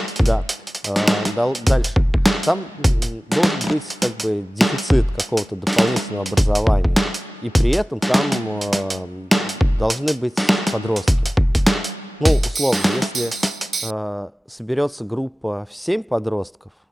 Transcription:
0.08 closed hi-hat
0.16 kick, closed hi-hat
0.26 closed hi-hat
0.49 closed hi-hat
0.67 closed hi-hat
0.75 closed hi-hat
0.84 closed hi-hat
0.96 snare, closed hi-hat
1.08 snare, closed hi-hat
1.25 snare, closed hi-hat
1.55 closed hi-hat
1.67 kick, closed hi-hat
1.84 closed hi-hat
1.96 kick
2.14 kick
2.26 snare, closed hi-hat
2.43 closed hi-hat
2.84 kick, closed hi-hat
3.02 closed hi-hat
3.32 snare, closed hi-hat
3.43 snare, closed hi-hat
3.61 snare, closed hi-hat
3.64 snare
3.67 snare
3.70 snare
3.90 closed hi-hat
4.02 snare, closed hi-hat
4.20 closed hi-hat
4.61 snare, closed hi-hat
4.78 closed hi-hat
4.90 kick
5.20 closed hi-hat
5.37 closed hi-hat
5.67 snare, closed hi-hat
5.73 closed hi-hat
5.78 snare, closed hi-hat
5.87 closed hi-hat
5.96 snare, closed hi-hat
6.26 closed hi-hat
6.37 kick, closed hi-hat
6.55 closed hi-hat
6.67 kick
6.84 kick
6.96 snare, closed hi-hat
7.14 closed hi-hat
7.55 kick, closed hi-hat
7.73 closed hi-hat
8.02 snare, closed hi-hat
8.14 snare, closed hi-hat
8.32 snare, closed hi-hat
8.61 closed hi-hat
8.73 snare, closed hi-hat
8.90 closed hi-hat
9.31 snare, closed hi-hat
9.49 closed hi-hat
9.61 kick
9.90 closed hi-hat
10.08 closed hi-hat
10.37 snare, closed hi-hat
10.49 snare
10.67 snare, closed hi-hat
10.96 closed hi-hat
11.08 kick, closed hi-hat
11.26 closed hi-hat
11.37 kick
11.55 kick, closed hi-hat
11.67 snare, closed hi-hat
11.84 closed hi-hat
12.25 kick, closed hi-hat, tambourine
12.43 closed hi-hat
12.55 tambourine
12.73 snare, closed hi-hat, tambourine
12.84 snare, closed hi-hat, tambourine
13.02 snare, closed hi-hat
13.15 tambourine
13.31 closed hi-hat, tambourine
13.43 snare, closed hi-hat, tambourine
13.61 closed hi-hat
13.73 tambourine

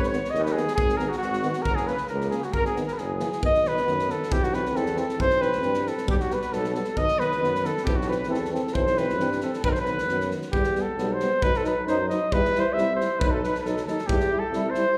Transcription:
Already playing: G#1
0.00 B4, snare
0.08 D#3 C#5
0.12 B3, snare
0.25 snare
0.29 D#2 D#5
0.35 snare
0.42 B4
0.46 snare
0.53 D#3 B3 G#4
0.57 snare
0.68 snare
0.75 G#1 G#4, kick
0.89 snare
0.96 D#3 B3 A#4, snare
1.09 F#4, snare
1.18 F#4
1.22 G#1, snare
1.33 snare
1.42 D#3 B3, snare
1.53 snare
1.62 A#4, kick
1.67 F#1
1.75 G#4, snare
1.85 C#3 A#3 B4, snare
1.98 snare
2.07 C#2 A#4, snare
2.21 snare
2.30 C#3 A#3 G#4, snare
2.41 F#4, snare
2.53 G#1 A#4, kick
2.64 G#4, snare
2.75 D#3 B3, snare
2.87 A#4, snare
2.92 A#4 B4
2.98 F#1 G#4, snare
3.19 E3 A#3, snare
3.32 snare
3.42 B1 D#3 B3 D#5, kick
3.55 snare
3.63 D#3 B3, snare
3.68 B4
3.77 snare
3.84 F#2 D#3 B3, snare
3.99 snare
4.06 D#3 B3, snare
4.11 A4
4.23 snare
4.29 B1 E3 C4 G4, kick
4.43 F#4, snare
4.51 E3 C4 B4, snare
4.66 snare
4.74 E2 E3 C4 A4, snare
4.86 snare
4.95 E3 C4, snare
5.00 A4
5.09 snare
5.16 B1 E3 C4, kick
5.21 C5
5.30 snare
5.39 E3 C4 B4, snare
5.52 snare
5.60 G2 E3 C4, snare
5.74 snare
5.83 E3 C4, snare
5.88 A4
5.98 snare
6.06 B1 G3 B3 G4, kick
6.11 G4
6.16 F#4 G4
6.20 F#4, snare
6.29 G3 B3 B4, snare
6.34 B4
6.42 snare
6.51 B1 G3 B3 A4, snare
6.64 snare
6.74 G3 B3 A4, snare
6.84 snare
6.95 B1 D#3 B3 D#5, kick
7.00 D#5
7.08 snare
7.18 D#3 B3 B4, snare
7.32 snare
7.40 F#2 D#3 B3, snare
7.55 snare
7.63 D#3 B3 A4, snare
7.77 snare
7.83 B1 E3 C4 G4 A4
7.87 kick
7.96 F#4
8.01 snare
8.06 E3 C4 B4
8.12 snare
8.23 E3, snare
8.29 E2 C4 A4
8.34 snare
8.45 snare
8.50 E3 C4 A4
8.55 snare
8.67 snare
8.74 B1 E3 C4 C5, kick
8.87 snare
8.96 E3 C4 B4, snare
9.10 snare
9.17 G2 E3 C4, snare
9.32 snare
9.41 E3 C4 A4, snare
9.54 snare
9.62 B1 D#3 B3 B4, kick
9.71 C5, snare
9.79 B4
9.86 D#3 B3, snare
9.98 snare
10.07 F#2 D#3 B3, snare
10.21 snare
10.29 D#3 B3, snare
10.42 snare
10.52 E2 G3 B3 G4, kick
10.64 snare
10.76 G3 B3, snare
10.82 A4
10.97 B1 G3 B3, snare
11.14 C5
11.20 G3 B3, snare
11.42 B1 F#3 D#4 B4, kick
11.54 A4, snare
11.64 F#3 D#4 B4, snare
11.87 F#2 F#3 D#4 C5, snare
12.09 F#3 D#4 D#5, snare
12.31 E2 G3 E4 B4, kick
12.45 snare
12.55 G3 E4, snare
12.60 C5
12.73 C2 G3 E5
12.78 E4, snare
12.96 G3 C5
13.00 E4, snare
13.19 B1 F#3 B4, kick
13.24 D#4
13.31 A4
13.41 F#3 B4, snare
13.45 D#4 B4
13.55 snare
13.63 B1 F#3 A4, snare
13.68 D#4
13.77 snare
13.85 D#2 F#3 D#4 A4, snare
13.99 snare
14.07 E2 G3 E4 G4, kick
14.20 snare
14.32 G3 E4
14.39 A4
14.51 C2 G3 E4, snare
14.69 C5
14.75 G3 E4, snare

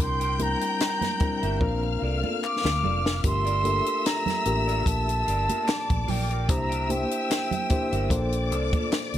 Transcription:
0.00 C2 G3 C4 D4 E4 A#4 G5 C6 G6, muted conga
0.20 G4 A#4 G5, closed hi-hat
0.39 G3 C4 D4 E4 A#4 A#5, muted clean electric guitar stroke, closed hi-hat, high conga
0.61 muted clean electric guitar stroke, closed hi-hat
0.80 snare, clap, closed hi-hat, muted conga
1.01 muted clean electric guitar stroke, snare, closed hi-hat, muted conga, high conga, low conga
1.20 G3 C4 D4 E4 A#4, muted fingered electric bass stroke, kick, closed hi-hat
1.42 G1 G4 A#4 E5, closed hi-hat
1.60 A#1 A#3 C4 D4 F4 A#4 F5 F6, muted clean electric guitar stroke, kick, muted conga
1.83 muted clean electric guitar stroke, muted conga
2.01 C2 F4 A4 D5
2.23 F4 A4 D5, high conga
2.42 D6, muted clean electric guitar stroke, clap
2.65 D2, snare, muted conga, high conga
2.83 F1 F4 A4 D5, low conga
3.05 muted clean electric guitar stroke, snare
3.24 G1 A3 D4 F4 G4 A#4 E5 C6 E6, muted clean electric guitar stroke, kick, closed hi-hat
3.45 F4 A#4 D5, closed hi-hat, muted conga
3.64 D4 F4 G4 A4 A#4, muted clean electric guitar stroke, closed hi-hat, high conga
3.86 muted clean electric guitar stroke, closed hi-hat
4.05 A#5, muted clean electric guitar stroke, snare, clap, closed hi-hat
4.26 muted clean electric guitar stroke, snare, closed hi-hat, high conga, low conga
4.45 A1 A#3 D4 F4 G4 A#4, closed hi-hat
4.67 F4 A#4 D5, closed hi-hat
4.86 A#1 A5, muted clean electric guitar stroke, kick, closed hi-hat
5.08 muted clean electric guitar stroke, closed hi-hat, muted conga
5.27 G1 F4 A#4 D5, closed hi-hat
5.48 F4 A#4 E5, closed hi-hat, high conga
5.67 D5 D6, muted clean electric guitar stroke, snare, clap, closed hi-hat, muted conga
5.89 A#1, muted clean electric guitar stroke, kick, closed hi-hat, muted conga, high conga
6.07 A#1 F4 A#4 D5 G5, open hi-hat, low conga
6.29 F4 A#4 D5, closed hi-hat
6.48 C2 A#3 D4 E4 G4 C5 E5 A#5 E6, muted clean electric guitar stroke, kick, closed hi-hat, muted conga
6.70 G4 A#4 G5, closed hi-hat
6.88 A#3 D4 E4 G4 C5 G5, muted clean electric guitar stroke, closed hi-hat, high conga
7.10 muted clean electric guitar stroke, closed hi-hat
7.29 muted clean electric guitar stroke, snare, clap, closed hi-hat, muted conga
7.51 muted clean electric guitar stroke, closed hi-hat, muted conga, high conga, low conga
7.70 A#3 D4 E4 G4 C5, muted fingered electric bass stroke, kick, closed hi-hat
7.91 G1 G4 A#4 E5, closed hi-hat
8.10 A#1 A#3 D4 F4 A4 C5 D5 D6, muted clean electric guitar stroke, kick, closed hi-hat, muted conga
8.32 muted clean electric guitar stroke, closed hi-hat
8.50 C2 F4 A4 D5, closed hi-hat
8.73 F4 A4 D5, kick, closed hi-hat, high conga
8.91 muted clean electric guitar stroke, snare, clap, closed hi-hat, muted conga
9.14 D2, closed hi-hat

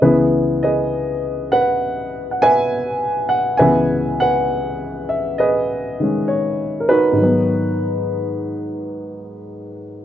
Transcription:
0.01 C#2 C#3 E3 B3 E4 G#4 B4
0.63 G#4 B4 D#5
1.52 B4 F#5
2.31 F#5
2.42 B4 E5 G#5
3.29 F#5
3.57 C#2 C#3 E3 B4 E5 G#5
3.62 B3
4.20 B4 F#5
5.09 E5
5.38 G#4 B4 D#5
6.00 D#3 G#3 C#4
6.28 C#5
6.80 A#4
6.89 D#4 F#4 B4
7.12 G#2
7.17 D#3 F#3
7.23 B3

